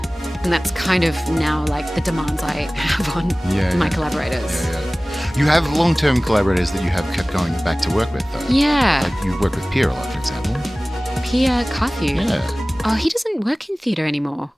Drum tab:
CC |----------------|----------------|----------------|----------------|
HH |x-x-x-x-x-x-xxx-|x-x-x-x-x-x-xxx-|x-x-x-x-x-x-xxx-|x-x-x-x-x-x-xxx-|
SD |------oro-------|-------ro-r--r--|------oro-------|-------ro-r--r--|
BD |o--o--o---------|o--o--o-----o---|o--o--o---------|o--o--o-----o---|

CC |----------------|----------------|----------------|x---------------|
HH |x-x-x-x-x-x-xxx-|x-x-x-x-x-x-xxx-|x-x-x-x-x-x-xxx-|x-x-x-x-x-x-xxx-|
SD |------oro-------|-------ro-r--r--|------oro-------|-------ro-r--r--|
BD |o--o--o---------|o--o--o-----o---|o--o--o---------|o--o--o-----o---|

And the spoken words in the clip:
And that's kind of now like the demands I have on Yeah, my yeah. collaborators. Yeah, yeah. You have long-term collaborators that you have kept going back to work with, though. Yeah. Like you've worked with Pierre a lot, for example. Pierre Carthew. Yeah, Oh, he doesn't work in theatre anymore.